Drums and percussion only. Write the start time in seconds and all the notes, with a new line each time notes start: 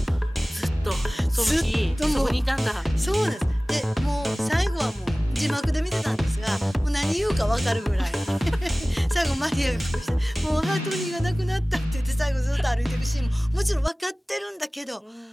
0.08 kick
0.22 cross-stick
0.36 open hi-hat
0.63 kick, snare
0.91 open hi-hat
1.05 cross-stick
1.19 kick
1.47 open hi-hat
1.74 kick, snare
2.02 open hi-hat
2.30 kick
2.58 open hi-hat
2.85 kick, snare
3.14 open hi-hat
3.28 cross-stick
3.41 kick
3.69 cross-stick, open hi-hat
3.97 kick, snare
4.25 open hi-hat
4.52 kick
4.67 cross-stick
4.80 open hi-hat
5.07 kick, snare
5.36 open hi-hat
5.50 cross-stick
5.64 kick
5.91 open hi-hat
6.19 kick, snare
6.47 open hi-hat
6.75 kick
7.03 open hi-hat
7.30 kick, snare
7.58 open hi-hat
7.72 cross-stick
7.86 kick
8.14 cross-stick, open hi-hat
8.41 kick, snare
8.69 open hi-hat
8.97 kick
9.11 cross-stick
9.25 open hi-hat
9.52 kick, snare
9.80 open hi-hat
9.94 cross-stick, open hi-hat
10.08 kick
10.36 open hi-hat
10.63 snare
10.91 open hi-hat
11.74 snare
12.86 snare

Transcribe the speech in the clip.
ずっとその日ずっともうそこにいたんだ。そうなんです。で、もう最後はもう字幕で見てたんですが、うん。もう何言うかわかるぐらいに。最後マリアがこうして、もうハートニーがなくなったって言って最後ずっと歩いていくシーンももちろん分かってるんだけど、